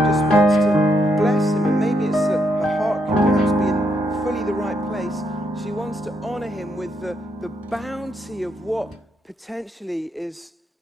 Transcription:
0.00 0.28 D#2 soft
0.00 0.29 A#2 soft
0.00 0.30 D#3 soft
0.00 0.27 G4 soft
0.00 0.27 A#4 soft
0.00 0.33 D#5 medium
0.00 0.32 G5 medium
0.31 3.13 G#2 medium
0.31 2.60 C5 medium
0.31 2.12 D#5 medium
0.31 2.59 G#5 medium
0.74 2.60 D#3 soft
1.20 3.14 G#3 soft
1.65 3.13 C4 soft
2.13 2.60 D#5 soft
2.64 3.13 G5 soft
3.08 7.59 G#1 soft
3.08 7.63 D#2 soft
3.15 7.67 G#3 soft
3.15 7.71 C4 soft
3.15 7.68 G#5 soft
3.22 7.74 D#4 soft
3.22 7.77 C5 soft

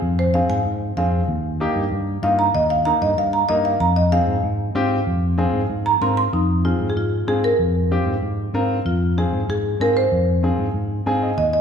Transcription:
0.02 0.40 F2 loud
0.19 0.34 C5 medium
0.34 0.56 C4 medium
0.34 0.56 F4 medium
0.34 0.57 G#4 medium
0.34 0.49 F5 medium
0.50 0.62 G#2 medium
0.50 0.96 G#5 medium
0.65 0.91 G#2 medium
0.97 1.22 F2 medium
0.97 1.19 C4 medium
0.97 1.20 F4 medium
0.97 1.20 G#4 medium
0.97 1.89 F5 medium
1.28 1.66 D#2 medium
1.60 1.82 A#3 medium
1.60 1.83 D#4 medium
1.60 1.83 G4 medium
1.76 1.88 G2 medium
1.91 2.17 G2 medium
2.23 2.48 G2 medium
2.23 2.45 A#3 medium
2.23 2.45 D#4 medium
2.23 2.46 F4 medium
2.23 2.38 F5 medium
2.39 2.54 A#5 medium
2.54 2.92 D#2 medium
2.54 2.70 D#5 loud
2.70 2.86 F5 medium
2.85 3.08 A#3 medium
2.85 3.08 D#4 medium
2.85 3.09 A#4 medium
2.85 3.01 A#5 medium
3.02 3.14 G2 medium
3.02 3.17 D#5 medium
3.17 3.43 G2 medium
3.17 3.33 F5 medium
3.33 3.49 A#5 medium
3.49 3.75 G2 medium
3.49 3.71 A#3 medium
3.49 3.71 D#4 medium
3.49 3.72 A#4 medium
3.49 3.64 D#5 loud
3.65 3.80 F5 medium
3.80 4.18 F2 medium
3.80 3.96 A#5 medium
3.96 4.12 D#5 medium
4.12 4.34 C4 medium
4.12 4.34 F4 medium
4.12 4.34 G#4 medium
4.12 4.73 F5 loud
4.27 4.40 G#2 medium
4.43 4.69 G#2 medium
4.75 5.00 G#2 medium
4.75 4.97 C4 medium
4.75 4.97 F4 medium
4.75 4.98 G4 loud
5.07 5.45 F2 medium
5.38 5.60 C4 medium
5.38 5.60 F4 medium
5.38 5.61 G#4 medium
5.54 5.66 G#2 loud
5.70 5.95 G#2 loud
5.86 6.01 A#5 loud
6.01 6.27 G#2 medium
6.01 6.24 C4 medium
6.01 6.24 F4 medium
6.01 6.24 A#4 medium
6.01 6.16 C6 medium
6.17 6.33 C6 loud
6.33 6.71 F2 medium
6.33 6.63 D#4 medium
6.64 6.87 C4 medium
6.64 6.87 F4 medium
6.64 6.90 F4 medium
6.64 6.87 G#4 medium
6.81 6.93 G#2 medium
6.90 6.96 G#4 medium
6.96 7.21 G#2 medium
6.96 7.26 F4 medium
7.27 7.53 G#2 medium
7.27 7.50 C4 medium
7.27 7.50 F4 medium
7.27 7.35 G#4 medium
7.27 7.50 G#4 medium
7.44 8.03 A#4 medium
7.59 7.97 F2 medium
7.91 8.13 C4 medium
7.91 8.13 F4 medium
7.91 8.13 G4 medium
8.06 8.19 G#2 medium
8.22 8.48 G#2 medium
8.53 8.79 G#2 medium
8.53 8.76 C4 medium
8.53 8.76 F4 medium
8.53 8.76 A#4 medium
8.85 9.23 F2 loud
8.85 9.15 F4 medium
9.17 9.39 C4 medium
9.17 9.39 F4 medium
9.17 9.47 G#4 medium
9.17 9.40 G#4 medium
9.33 9.45 G#2 medium
9.49 9.74 G#2 medium
9.49 9.78 G#4 medium
9.80 10.05 G#2 medium
9.80 10.02 C4 medium
9.80 10.02 F4 medium
9.80 10.03 G#4 medium
9.80 9.88 A#4 loud
9.97 10.55 C5 medium
10.12 10.49 F2 medium
10.43 10.65 C4 medium
10.43 10.65 F4 medium
10.43 10.65 G#4 medium
10.58 10.71 G#2 medium
10.74 10.99 G#2 medium
11.06 11.31 G#2 medium
11.06 11.28 C4 medium
11.06 11.28 F4 medium
11.06 11.29 G#4 medium
11.06 11.21 G#5 medium
11.23 11.37 D#5 medium
11.37 11.61 D#2 medium
11.37 11.45 D#5 loud
11.53 11.61 D#5 loud

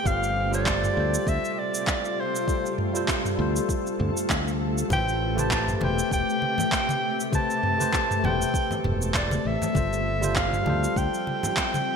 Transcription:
0.00 0.48 G3 medium
0.00 2.44 G4 medium
0.05 0.88 G1 loud
0.05 4.86 C3 medium
0.05 11.95 A3 medium
0.05 0.48 F4 medium
0.05 4.86 F4 medium
0.05 0.49 A4 medium
0.05 0.49 C5 medium
0.05 0.54 F5 loud
0.05 kick loud
0.05 shaker medium
0.23 shaker soft
0.51 0.63 G3 loud
0.51 0.63 F4 medium
0.51 0.64 A4 medium
0.51 0.64 C5 loud
0.51 1.30 D5 loud
0.51 shaker medium
0.66 kick loud
0.66 clap loud
0.66 shaker medium
0.84 mid tom medium
0.84 shaker soft
0.93 1.16 D2 loud
0.93 2.43 G3 medium
0.93 2.44 F4 medium
0.97 2.45 A4 medium
0.97 2.46 C5 medium
1.14 shaker medium
1.27 1.37 D2 medium
1.27 1.52 E5 loud
1.27 kick loud
1.27 shaker medium
1.45 shaker soft
1.52 1.60 E5 medium
1.59 2.22 D5 loud
1.75 shaker medium
1.87 kick loud
1.87 clap loud
1.87 shaker medium
2.05 shaker soft
2.20 2.80 C5 medium
2.35 shaker medium
2.46 2.90 G3 medium
2.46 2.91 F4 medium
2.46 4.88 A4 medium
2.46 2.91 A4 medium
2.46 2.92 C5 medium
2.46 kick loud
2.46 shaker medium
2.66 shaker soft
2.78 mid tom medium
2.93 3.05 G3 loud
2.93 3.05 F4 medium
2.93 3.06 A4 medium
2.93 3.07 C5 loud
2.93 shaker medium
3.08 kick loud
3.08 clap loud
3.08 shaker medium
3.25 mid tom medium
3.25 shaker soft
3.35 3.58 D2 medium
3.35 4.85 G3 medium
3.35 4.86 F4 medium
3.40 4.88 A4 medium
3.40 4.89 C5 medium
3.56 shaker medium
3.69 kick loud
3.69 shaker medium
3.87 shaker soft
3.99 4.10 D2 loud
3.99 mid tom medium
4.17 shaker medium
4.30 4.82 D2 medium
4.30 kick loud
4.30 clap loud
4.30 shaker medium
4.48 shaker soft
4.78 shaker medium
4.88 5.73 A1 loud
4.88 9.71 C3 medium
4.88 5.32 A3 medium
4.88 5.33 G4 medium
4.88 7.30 G4 loud
4.88 5.34 B4 medium
4.88 5.34 C5 medium
4.88 kick loud
4.88 high conga loud
4.88 shaker medium
4.93 5.41 G5 loud
5.08 shaker soft
5.36 5.47 A3 medium
5.36 5.48 G4 medium
5.36 5.48 B4 medium
5.36 5.49 C5 loud
5.36 high conga medium
5.36 shaker medium
5.40 5.52 A5 loud
5.51 5.75 A5 loud
5.51 kick loud
5.51 clap loud
5.51 shaker medium
5.68 mid tom medium
5.68 shaker soft
5.77 7.28 A3 medium
5.77 7.29 G4 medium
5.77 5.85 A5 medium
5.81 6.01 E1 loud
5.81 7.30 B4 medium
5.81 7.31 C5 medium
5.81 6.13 G5 loud
5.81 high conga medium
5.81 low conga medium
5.99 shaker medium
6.11 6.22 E1 medium
6.11 7.30 G5 loud
6.11 kick loud
6.11 shaker medium
6.30 shaker soft
6.42 high conga medium
6.58 low conga medium
6.58 shaker medium
6.72 kick loud
6.72 clap loud
6.72 shaker medium
6.89 high conga medium
6.89 shaker soft
7.20 shaker medium
7.31 7.75 A3 medium
7.31 7.76 G4 medium
7.31 9.73 A4 medium
7.31 7.76 B4 medium
7.31 7.77 C5 medium
7.31 kick loud
7.31 high conga medium
7.31 shaker medium
7.35 8.26 A5 loud
7.50 shaker soft
7.63 mid tom medium
7.78 7.90 A3 loud
7.78 7.90 G4 medium
7.78 7.91 B4 medium
7.78 7.91 C5 loud
7.78 high conga medium
7.78 shaker medium
7.93 kick loud
7.93 clap medium
7.93 shaker medium
8.11 mid tom medium
8.11 shaker soft
8.20 8.43 E1 medium
8.20 9.70 A3 medium
8.20 9.71 G4 medium
8.24 9.73 B4 medium
8.24 9.74 C5 medium
8.24 8.89 G5 loud
8.24 high conga medium
8.24 low conga medium
8.42 shaker medium
8.54 kick loud
8.54 shaker medium
8.71 low conga medium
8.71 shaker soft
8.84 9.37 E1 loud
8.84 mid tom medium
8.84 high conga medium
9.02 shaker medium
9.14 9.48 D5 medium
9.14 kick medium
9.14 clap loud
9.14 shaker medium
9.31 high conga medium
9.31 shaker soft
9.45 9.55 A1 medium
9.45 10.39 E5 loud
9.62 low conga medium
9.62 shaker medium
9.73 10.58 G1 medium
9.73 11.95 F3 medium
9.73 10.18 G3 medium
9.73 11.95 C4 medium
9.73 10.18 F4 medium
9.73 11.95 G4 medium
9.73 10.19 A4 medium
9.73 10.19 C5 medium
9.73 kick loud
9.73 high conga medium
9.73 shaker medium
9.93 shaker soft
10.21 10.32 G3 medium
10.21 10.33 F4 medium
10.21 10.33 A4 medium
10.21 10.34 C5 loud
10.21 high conga medium
10.21 shaker medium
10.36 10.99 F5 loud
10.36 kick loud
10.36 clap loud
10.36 shaker medium
10.53 mid tom medium
10.53 shaker soft
10.62 10.86 D2 medium
10.62 11.95 G3 medium
10.62 11.95 F4 medium
10.62 high conga medium
10.62 low conga medium
10.67 11.95 A4 medium
10.67 11.95 C5 medium
10.84 shaker medium
10.96 11.06 D2 medium
10.96 11.95 G5 loud
10.96 kick loud
10.96 shaker medium
11.14 shaker soft
11.27 high conga medium
11.43 low conga medium
11.43 shaker medium
11.57 kick medium
11.57 clap loud
11.57 shaker medium
11.74 high conga medium
11.74 shaker soft

